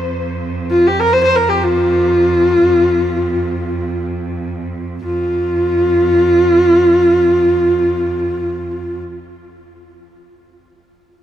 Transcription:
Already playing: cello F2
0.70 horsehead fiddle F4
0.87 horsehead fiddle G4
1.00 horsehead fiddle A#4
1.13 horsehead fiddle C5
1.24 horsehead fiddle C5
1.36 horsehead fiddle A#4
1.49 horsehead fiddle G4
1.63 horsehead fiddle F4
5.03 cello F2, horsehead fiddle F4

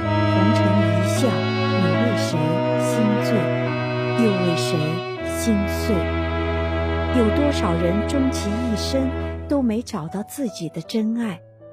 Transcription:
Already playing: viola E4
0.04 cello G#2, violin D#4 E5
0.59 violin D#5
0.77 violin E4
1.16 cello A2, viola C#4, violin F#4 C#5
1.94 violin E4
2.34 cello B2, viola B3, violin D#4 D#5
3.19 violin E4
3.66 viola D#4, violin F#4 D#5
5.22 cello E2, violin E4 G#4, viola E4

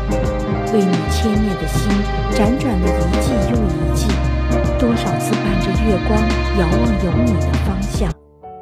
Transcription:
Already playing: sub bass G#1, string section C3 G#3 G4
0.08 hollow-body jazz guitar G#3 D#4 G4 C5, mid tom, cabasa
0.22 hollow-body jazz guitar G#3 D#4 G4 C5, kick, cabasa
0.39 cabasa
0.47 hollow-body jazz guitar G#3 D#4
0.51 hollow-body jazz guitar G4 F5, kick, mid tom
0.67 cabasa
0.81 cabasa
0.93 snare, mid tom, cabasa
1.06 sub bass D#2, high conga
1.22 cabasa
1.34 sub bass G#1, kick, mid tom, cabasa
1.50 cabasa
1.62 sub bass G#1
1.74 mid tom, high conga, low conga, cabasa
1.90 snare, cabasa
2.05 cabasa
2.17 mid tom
2.29 hollow-body jazz guitar G#3 D#4 G4, cabasa
2.33 hollow-body jazz guitar C5
2.44 kick, cabasa
2.59 mid tom, cabasa
2.72 sub bass C2
2.84 hollow-body jazz guitar G#3 D#4 G4 C5, cabasa
3.00 mid tom, cabasa
3.12 hollow-body jazz guitar G#3 D#4 G4, snare, cabasa
3.16 hollow-body jazz guitar C5
3.23 hollow-body jazz guitar C3 A#3 D#4, kick
3.29 hollow-body jazz guitar F4 D5
3.41 mid tom, cabasa
3.54 sub bass C2, string section A#3 D#4 F4, kick, cabasa
3.69 cabasa
3.82 sub bass C2, mid tom
3.95 high conga, cabasa
4.10 snare, cabasa
4.24 mid tom, cabasa
4.49 hollow-body jazz guitar C3 A#3 D#4 F4, cabasa
4.53 hollow-body jazz guitar D5
4.63 hollow-body jazz guitar C3 A#3 D#4 F4 D5, kick, mid tom, cabasa
4.79 cabasa
4.87 hollow-body jazz guitar C3 A#3
4.92 hollow-body jazz guitar D#4 F4 F5, kick
5.06 mid tom, cabasa
5.20 cabasa
5.33 snare, cabasa
5.47 sub bass G1, mid tom, high conga
5.61 cabasa
5.74 sub bass C2, kick, cabasa
5.89 mid tom, cabasa
6.02 sub bass C2
6.15 high conga, low conga, cabasa
6.30 snare, mid tom, cabasa
6.45 cabasa
6.69 hollow-body jazz guitar C3 A#3 D#4 F4 D5, mid tom, cabasa
6.84 kick, cabasa
6.99 cabasa
7.08 sub bass F2, hollow-body jazz guitar C3 A#3 D#4, kick
7.12 hollow-body jazz guitar F4 D#5, mid tom
7.27 cabasa
7.39 sub bass D#2, cabasa
7.54 snare, mid tom, cabasa
7.67 sub bass G1, kick
7.81 sub bass G1, cabasa
7.94 sub bass G#1, string section C3 G#3 G4, kick, high bongo, cabasa
8.09 mid tom

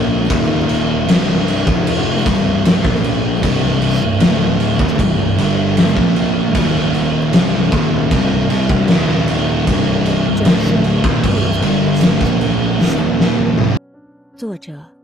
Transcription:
Already playing: fingered electric bass A#1, distorted electric guitar A#2 F3 A#3
0.28 fingered electric bass D#1, distorted electric guitar D#2 A#2 D#3, kick, crash
0.69 crash
1.07 fingered electric bass C1, distorted electric guitar C2 G2 C3, snare, crash
1.48 crash
1.65 fingered electric bass F1, distorted electric guitar F2 C3 F3, kick
1.87 crash
2.25 fingered electric bass C1, distorted electric guitar C2 G2 C3, kick, crash
2.65 snare, crash
2.83 fingered electric bass A#1, distorted electric guitar A#2 F3 A#3, kick
3.04 crash
3.42 fingered electric bass C1, distorted electric guitar C2 G2 C3, kick, crash
3.64 snare
3.82 crash
4.01 fingered electric bass C1, distorted electric guitar C2 G2
4.20 fingered electric bass D1, distorted electric guitar D2 A2 D3, snare, crash
4.60 crash
4.79 fingered electric bass D#1, distorted electric guitar D#2 A#2, kick
4.99 fingered electric bass C1, distorted electric guitar C2 G2, kick, crash
5.19 fingered electric bass C1, distorted electric guitar C2 G2
5.38 fingered electric bass G1, distorted electric guitar G2 D3 G3, crash
5.77 snare, crash
5.96 fingered electric bass A#1, distorted electric guitar A#2 F3 A#3, kick
6.16 crash
6.54 fingered electric bass D#1, distorted electric guitar D#2 A#2 D#3, kick, crash
6.75 snare
6.94 crash
7.33 fingered electric bass C1, distorted electric guitar C2 G2 C3, snare, crash
7.72 fingered electric bass D#1, distorted electric guitar D#2 A#2 D#3, kick, crash
8.11 fingered electric bass C1, distorted electric guitar C2 G2 C3, kick, crash
8.50 fingered electric bass C2, distorted electric guitar C3 G3, crash
8.69 fingered electric bass C1, distorted electric guitar C2 G2, kick
8.88 fingered electric bass D#1, distorted electric guitar D#2 A#2 D#3, snare, crash
9.28 crash
9.67 fingered electric bass C1, distorted electric guitar C2 G2 C3, kick, crash
10.06 crash
10.26 fingered electric bass C1, distorted electric guitar C2 G2
10.45 fingered electric bass D1, distorted electric guitar D2 A2 D3, snare, crash
10.84 crash
11.04 fingered electric bass D#1, distorted electric guitar D#2 A#2, kick
11.23 fingered electric bass C1, distorted electric guitar C2 G2, kick, crash
11.43 fingered electric bass C1, distorted electric guitar C2 G2
11.62 fingered electric bass G1, distorted electric guitar G2 D3 G3, crash
12.01 snare, crash
12.20 fingered electric bass A#1, distorted electric guitar A#2 F3 A#3, kick
12.41 crash
12.78 fingered electric bass D#1, distorted electric guitar D#2 A#2 D#3, snare
13.20 snare
13.56 fingered electric bass C1, distorted electric guitar C2 G2 C3, high tom

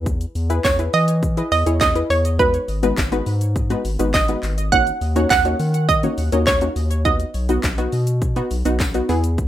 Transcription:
Already playing: analog synth bass E2, synth stab E4 G#4 B4
0.06 kick, shaker
0.21 closed hi-hat, shaker
0.35 analog synth bass E2, open hi-hat, shaker
0.50 synth stab E4 G#4 B4, closed hi-hat, shaker
0.64 analog synth bass E2, synth pluck C#5, kick, snare, clap, tambourine, shaker
0.79 synth stab E4 G#4 B4, closed hi-hat, shaker
0.93 analog synth bass E3, synth pluck D#5, open hi-hat, shaker
1.08 closed hi-hat, shaker
1.23 kick, shaker
1.37 synth stab E4 G#4 B4, closed hi-hat, shaker
1.52 analog synth bass E2, synth pluck D#5, open hi-hat, shaker
1.66 analog synth bass E2, synth stab E4 G#4 C#5, closed hi-hat, shaker
1.81 synth pluck D#5, kick, snare, clap, tambourine, shaker
1.95 synth stab E4 G#4 B4, closed hi-hat, shaker
2.10 analog synth bass E2, synth pluck C#5, open hi-hat, shaker
2.25 closed hi-hat, shaker
2.39 synth stab G#3 B3 D#4 F#4 B4, synth pluck B4, kick, shaker
2.54 closed hi-hat, shaker
2.68 analog synth bass G#1, open hi-hat, shaker
2.83 synth stab G#3 B3 D#4 F#4 B4, closed hi-hat, shaker
2.97 analog synth bass G#1, kick, snare, clap, tambourine, shaker
3.12 synth stab G#3 B3 D#4 F#4 B4, closed hi-hat, shaker
3.26 analog synth bass G#2, open hi-hat, shaker
3.41 closed hi-hat, shaker
3.56 kick, shaker
3.70 synth stab G#3 B3 D#4 F#4 B4, closed hi-hat, shaker
3.85 analog synth bass G#1, open hi-hat, shaker
3.99 analog synth bass G#1, synth stab G#3 B3 D#4 F#4 B4, closed hi-hat, shaker
4.14 synth pluck D#5, kick, snare, clap, tambourine, shaker
4.28 synth stab G#3 B3 D#4 F#4 B4, closed hi-hat, shaker
4.43 analog synth bass G#1, clap, open hi-hat, shaker
4.58 closed hi-hat, shaker
4.72 synth stab A#3 C#4 D#4 F#4 C#5, synth pluck F#5, kick, shaker
4.87 closed hi-hat, shaker
5.01 analog synth bass D#2, open hi-hat, shaker
5.16 synth stab A#3 C#4 D#4 F#4 C#5, closed hi-hat, shaker
5.30 analog synth bass D#2, synth pluck F#5, kick, snare, clap, tambourine, shaker
5.45 synth stab A#3 C#4 D#4 F#4 C#5, closed hi-hat, shaker
5.60 analog synth bass D#3, open hi-hat, shaker
5.74 closed hi-hat, shaker
5.89 synth pluck D#5, kick, shaker
6.03 synth stab A#3 C#4 D#4 F#4 C#5, closed hi-hat, shaker
6.18 analog synth bass D#2, open hi-hat, shaker
6.32 analog synth bass D#2, synth stab A#3 C#4 D#4 F#4 C#5, closed hi-hat, shaker
6.47 synth pluck C#5, kick, snare, clap, tambourine, shaker
6.61 synth stab A#3 C#4 D#4 F#4 C#5, closed hi-hat, shaker
6.76 analog synth bass D#2, open hi-hat, shaker
6.91 closed hi-hat, shaker
7.05 synth stab B3 D#4 F#4, synth pluck D#5, kick, shaker
7.20 closed hi-hat, shaker
7.34 analog synth bass B1, open hi-hat, shaker
7.49 synth stab B3 D#4 F#4, closed hi-hat, shaker
7.63 analog synth bass B1, kick, snare, clap, tambourine, shaker
7.78 synth stab B3 D#4 F#4, closed hi-hat, shaker
7.92 analog synth bass B2, open hi-hat, shaker
8.07 closed hi-hat, shaker
8.22 kick, shaker
8.36 synth stab B3 D#4 F#4, closed hi-hat, shaker
8.51 analog synth bass B1, open hi-hat, shaker
8.65 analog synth bass B1, synth stab B3 D#4 F#4, closed hi-hat, shaker
8.80 kick, snare, clap, tambourine, shaker
8.94 synth stab B3 D#4 F#4, closed hi-hat, shaker
9.09 analog synth bass E2, synth stab B3 E4 G#4, open hi-hat, shaker
9.24 closed hi-hat, shaker
9.38 kick, shaker

